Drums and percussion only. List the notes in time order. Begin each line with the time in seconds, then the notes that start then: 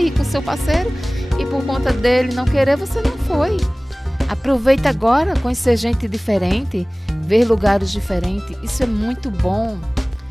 0.01 closed hi-hat
0.16 kick, closed hi-hat
0.30 closed hi-hat
0.45 closed hi-hat
0.59 closed hi-hat
0.74 kick, snare, clap
0.88 closed hi-hat
1.02 closed hi-hat
1.17 closed hi-hat
1.31 kick, closed hi-hat
1.46 closed hi-hat
1.60 closed hi-hat
1.74 closed hi-hat
1.89 kick, snare, clap
2.03 closed hi-hat
2.18 closed hi-hat
2.32 closed hi-hat
2.47 kick, closed hi-hat
2.61 closed hi-hat
2.76 closed hi-hat
2.90 closed hi-hat
3.05 kick, snare, clap
3.19 closed hi-hat
3.34 open hi-hat
3.48 closed hi-hat
3.62 kick, closed hi-hat
3.77 closed hi-hat
3.91 closed hi-hat
4.05 closed hi-hat
4.20 kick, snare, clap
4.34 closed hi-hat
4.49 closed hi-hat
4.63 closed hi-hat
4.78 kick, closed hi-hat
4.92 closed hi-hat
5.07 closed hi-hat
5.21 closed hi-hat
5.35 kick, snare, clap
5.50 closed hi-hat
5.64 closed hi-hat
5.78 closed hi-hat
5.93 kick, closed hi-hat
6.07 closed hi-hat
6.22 closed hi-hat
6.36 closed hi-hat
6.51 kick, snare, clap
6.65 closed hi-hat
6.79 closed hi-hat
6.94 closed hi-hat
7.09 kick, closed hi-hat
7.23 closed hi-hat
7.38 closed hi-hat
7.52 closed hi-hat
7.66 kick, snare, clap
7.81 closed hi-hat
7.95 closed hi-hat
8.09 closed hi-hat
8.24 kick, closed hi-hat
8.38 closed hi-hat
8.53 closed hi-hat
8.67 closed hi-hat
8.82 kick, snare, clap
8.96 closed hi-hat
9.10 closed hi-hat
9.25 closed hi-hat
9.39 kick, closed hi-hat
9.54 closed hi-hat
9.69 closed hi-hat
9.83 closed hi-hat
9.97 kick, snare, clap
10.12 closed hi-hat